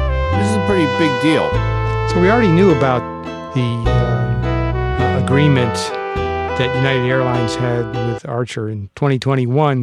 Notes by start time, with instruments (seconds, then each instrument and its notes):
Already playing: upright bass C2, cavaquinho E4 G4 C5 E5, trumpet D5
0.09 trumpet C5
0.32 upright bass G2, cavaquinho E4 G4 E5, trumpet B4
0.93 cavaquinho E4 G4 C5 E5
1.28 cavaquinho G4 C5 E5
1.52 upright bass A1, cavaquinho E4 A4 C5 E5
1.57 trumpet A4
1.86 cavaquinho A4 C5 E5
2.10 cavaquinho E4 A4 C5 E5
2.69 upright bass E2, cavaquinho E4 A4 C5 E5
3.25 cavaquinho E4 A4 C5 E5
3.57 cavaquinho A4 C5 E5
3.84 upright bass B1, cavaquinho F#4 A4 B4 D#5
4.43 trumpet E4, cavaquinho F#4 A4 B4 D#5
4.73 trumpet F#4
4.99 upright bass F#2, cavaquinho F#4 A4 B4 D#5, trumpet F#4
5.31 trumpet B4
5.57 cavaquinho F#4 A4 B4 D#5, trumpet A4
5.89 trumpet G4, cavaquinho A4 B4 D#5
6.16 upright bass E2, cavaquinho E4 G4 B4 E5
6.48 cavaquinho G4 B4 E5, trumpet B4
6.74 cavaquinho E4 G4 B4 E5
7.09 trumpet E4
7.33 upright bass B1, cavaquinho E4 G4 B4 E5
7.93 cavaquinho E4 G4 B4 E5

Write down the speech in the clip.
This is a pretty big deal. So we already knew about the um, uh, agreement that United Airlines had with Archer in 2021.